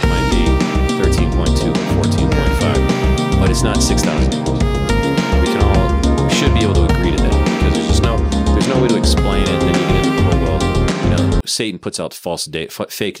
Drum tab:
CC |x---------------|----------------|----------------|----------------|
HH |xxxxxxxxxxxxxxxx|xxxxxxxxxxxxxxxx|xxxxxxxxxxxxxxxx|xxxxxxxxxxxxxxxx|
TB |x-xxx-xxx-xxx-xx|x-xxx-xxx-xxx-xx|x-xxx-xxx-xxx-xx|x-xxx-xxx-xxx-xx|
CP |----------------|----------------|----------------|----------------|
SD |----o-------o---|-o--o-------o---|----o-------o---|-o--o-------o---|
T2 |-------o-----oo-|-------o--------|-------o-----oo-|-------o--------|
BD |o-------o-------|o-------o-------|o-------o-------|o-------o-------|

CC |----------------|
HH |xxxxxxxxxxxxxxxx|
TB |x-xxx-xxx-xxx-xx|
CP |----x-------x---|
SD |----o-------o---|
T2 |-------o-----oo-|
BD |o-------o-------|